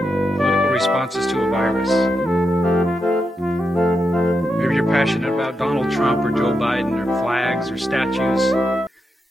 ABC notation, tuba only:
X:1
M:3/4
L:1/8
Q:"Swing" 1/4=162
K:F
V:1 name="Tuba" clef=bass
G,,,6 | C,,6 | F,,6 | F,,6 |
A,,,6 | D,,6 | C,,4 B,,, C,, | C,,6 |]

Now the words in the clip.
political responses to a virus. Maybe you're passionate about Donald Trump or Joe Biden or flags or statues,